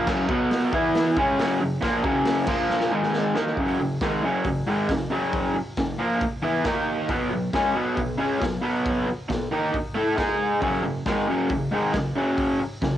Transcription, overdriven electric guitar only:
0.06 F#2 C#3 F#3
0.29 B2 F#3 B3
0.72 E3 B3 E4
1.17 C#3 G#3 C#4
1.38 F#2 C#3 F#3
1.61 F#2 C#3
1.81 A#2 F3 A#3
2.04 F#2 C#3 F#3
2.48 A#2 F3 A#3
2.91 G#2 D#3 G#3
3.35 D#3 A#3 D#4
3.57 F#2 C#3 F#3
3.80 F#2 C#3
4.02 G#2 D#3 G#3
4.23 F#2 C#3 F#3
4.45 F#2 C#3
4.67 G#2 D#3 G#3
4.89 F#2 C#3
5.10 F#2 C#3 F#3
5.56 muted overdriven electric guitar stroke
5.77 F#2 C#3
5.98 A#2 F3 A#3
6.21 muted overdriven electric guitar stroke
6.42 E3 B3 E4
6.65 D#3 A#3 D#4
7.09 B2 F#3 B3
7.30 B2 F#3
7.53 C#3 G#3 C#4
7.75 B2 F#3 B3
7.96 B2 F#3
8.17 C#3 G#3 C#4
8.40 B2 F#3
8.61 B2 F#3 B3
9.08 muted overdriven electric guitar stroke
9.29 B2 F#3
9.51 D#3 A#3 D#4
9.73 muted overdriven electric guitar stroke
9.95 A3 E4 A4
10.17 G#3 D#4 G#4
10.60 F#2 C#3 F#3
10.83 F#2 C#3
11.06 G#2 D#3 G#3
11.27 F#2 C#3 F#3
11.50 F#2 C#3
11.71 G#2 D#3 G#3
11.94 F#2 C#3
12.16 F#2 C#3 F#3
12.61 muted overdriven electric guitar stroke
12.82 F#2 C#3

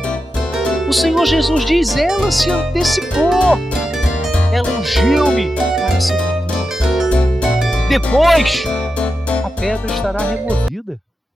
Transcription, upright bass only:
Already playing: C2
0.34 D2
1.27 G1
2.18 F1
3.11 G1
3.41 C2
3.72 D2
4.03 D#2
4.33 F2
4.65 D#2
4.95 D2
5.87 F2
6.80 D2
7.11 C2
7.41 A#1
7.72 A1
8.64 D2
9.57 G1
10.49 A#1

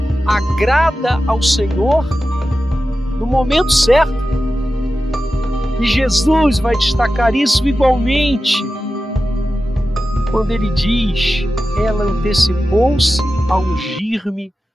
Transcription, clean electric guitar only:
Already playing: D4
0.09 D#4
0.50 D4
0.70 A#5
0.90 A#4
1.10 D4
1.30 D4
1.51 D4
1.70 D#4
2.11 D4
2.32 A#5
2.52 A#4
2.71 C4
2.92 C4
3.11 C4
3.32 D#4
3.72 C4
3.92 G5
4.12 G4
4.33 C4
4.52 C4
4.73 C4
4.93 D#4
5.33 C4
5.53 G5
5.73 G4
5.93 G#3
6.14 G#3
6.34 G#3
6.54 C4
6.95 G#3
7.14 G5
7.34 G4
7.54 G#3
7.74 G#3
7.95 G#3
8.16 C4
8.56 G#3
8.75 G5
8.96 G4

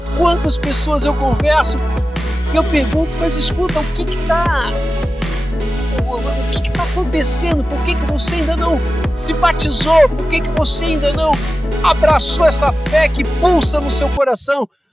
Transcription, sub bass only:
Already playing: A1
1.40 B1
2.93 E1
4.46 F#1
5.79 A1
7.51 B1
9.04 E1
10.57 F#1
11.91 A1
13.63 B1

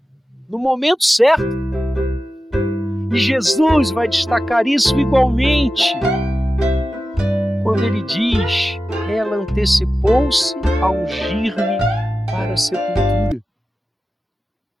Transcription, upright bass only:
1.37 C2
2.53 G2
3.69 F2
4.86 C2
6.01 C2
7.17 G2
8.32 F2
9.48 C2
10.63 D2
11.79 A1
12.95 G1

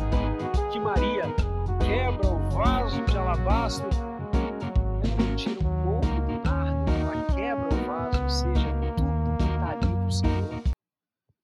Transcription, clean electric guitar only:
0.12 B3 D#4 G#4 B4
0.39 B3 D#4 G#4 B4
0.96 B3 D#4 G#4 B4
1.23 B3 D#4 G#4 B4
1.80 B3 D#4 G#4 B4
2.08 B3 D#4 G#4 B4
2.65 A#3 C#4 F#4 A#4
2.93 A#3 C#4 F#4 A#4
3.50 A#3 C#4 F#4 A#4
4.34 A#3 C#4 F#4 A#4
4.62 A#3 C#4 F#4 A#4
5.18 A#3 C#4 F#4 A#4
5.46 A#3 C#4 F#4 A#4
6.03 A#3 D#4 F#4 A#4
6.29 A#3 D#4 F#4 A#4
6.87 A#3 D#4 F#4 A#4
7.13 A#3 D#4 F#4 A#4
7.71 A#3 D#4 F#4 A#4
8.55 A#3 D#4 F#4 A#4
8.82 A#3 D#4 F#4 A#4
9.40 A#3 D#4 F#4 A#4
9.66 A#3 D#4 F#4 A#4
10.23 A#3 D#4 F#4 A#4
10.51 A#3 D#4 F#4 A#4

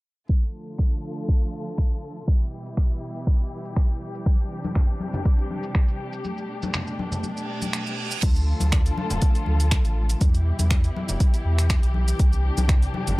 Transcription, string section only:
0.29 D3 F3 A3 F4 A4
2.28 B2 E3 G3 E4 G4
4.27 C3 D4
6.25 B2 A3 D4
8.23 D3 F3 A3 F4 A4
10.21 B2 E3 G3 E4 G4
12.20 C3 G3 D4

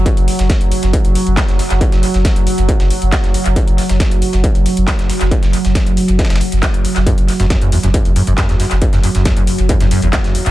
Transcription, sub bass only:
0.17 F#1
0.39 F#1
0.61 F#1
0.83 F#1
1.05 F#1
1.27 F#1
1.48 F#1
1.70 F#1
1.92 F#1
2.14 F#1
2.36 F#1
2.58 F#1
2.80 F#1
3.02 F#1
3.24 F#1
3.46 F#1
3.67 F#1
3.89 F#1
4.11 F#1
4.33 F#1
4.55 F#1
4.77 F#1
4.99 F#1
5.21 F#1
5.43 F#1
5.65 F#1
5.86 F#1
6.08 F#1
6.30 F#1
6.52 F#1
6.74 F#1
6.96 F#1
7.18 F#1
7.40 F#1
7.62 F#1
7.83 F#1
8.05 F#1
8.27 F#1
8.49 F#1
8.71 F#1
8.93 F#1
9.15 F#1
9.37 F#1
9.59 F#1
9.80 F#1
10.02 F#1
10.24 F#1
10.46 F#1

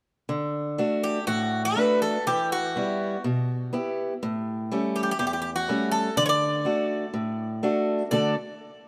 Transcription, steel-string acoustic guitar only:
0.29 D3
0.78 A3 D4 F#4
1.27 A2
1.77 A3 D4 F#4
2.27 E3
2.76 G3 B3 E4
3.24 B2
3.73 B3 E4 G4
4.23 A2
4.71 G3 A3 C#4
5.20 E2
5.68 G3 A3 C#4
6.17 D3
6.65 A3 D4 F#4
7.14 A2
7.63 A3 D4 F#4
8.12 D3 A3 D4 F#4 A4

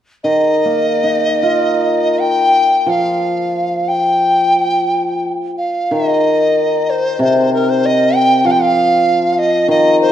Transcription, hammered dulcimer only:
0.24 D#3
0.65 A#3
1.04 D#4
1.43 F4
2.86 F3
5.91 D#3
7.19 C3
8.45 F3
9.68 D#3

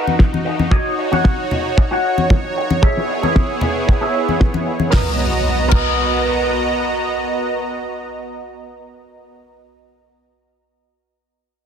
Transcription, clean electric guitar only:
Already playing: A#4 B4 F#5
0.45 muted clean electric guitar stroke
0.71 F#4 C#5 D#5
1.11 F#4 C#5 F#5
1.77 muted clean electric guitar stroke
1.91 F#4 C#5 F#5
2.56 muted clean electric guitar stroke
2.82 G#4 C#5 E5
3.22 G#4 C#5 E5
3.87 muted clean electric guitar stroke
4.01 G#4 C#5 E5
4.66 muted clean electric guitar stroke
4.90 A#4 B4
4.97 D#5
5.68 A#4 B4
5.75 D#5

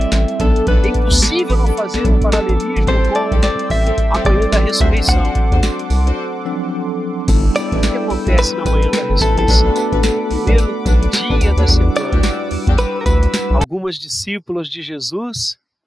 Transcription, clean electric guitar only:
Already playing: E5
0.41 A4
0.68 B4
2.33 A4
2.88 C5
3.16 D5
3.44 D5
3.71 E5
4.26 D5
4.81 E5
5.09 F#5
7.56 D5
8.39 B4
8.66 B4
9.22 A4
9.39 A4
11.97 D5
12.79 B4
13.01 A#4
13.06 B4
13.61 A4

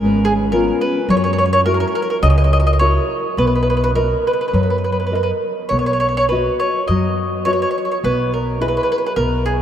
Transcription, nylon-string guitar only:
Already playing: G#3
0.52 B3 C#4 F4
1.09 F#3
1.66 E4 F#4 A#4
2.24 C#3
2.81 E4 F#4 A#4
3.38 B3
3.95 A#4 B4 D#5
4.54 F#3
5.12 A#4 B4 D#5
5.72 B3
6.32 F#4 B4 D#5
6.90 F#3
7.46 F#4 B4 D#5
8.04 B3
8.61 E4 G#4 D#5
9.17 B3

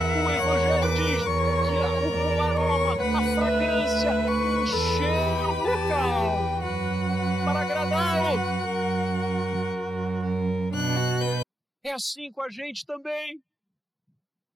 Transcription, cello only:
Already playing: E2
0.39 E2
1.25 E2
2.13 E2
2.99 D2
3.84 D2
4.72 E2
5.64 E2
6.63 F#2
7.64 F#2
8.68 F#2
9.72 F#2
10.74 B2

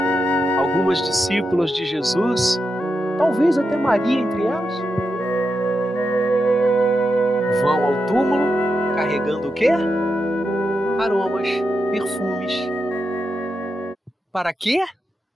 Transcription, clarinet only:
Already playing: C#4
2.01 F#3
2.81 F#3
3.61 G#3
4.38 F#3
5.19 F#3
5.94 G#3
6.31 G#3
7.41 F#3
8.15 G#3
9.65 G3
10.45 G3
10.86 A#3
11.27 B3
12.09 B3
12.91 A#3

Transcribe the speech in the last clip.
algumas discípulas de Jesus, talvez até Maria entre elas, vão ao túmulo carregando o quê? Aromas, perfumes. Para quê?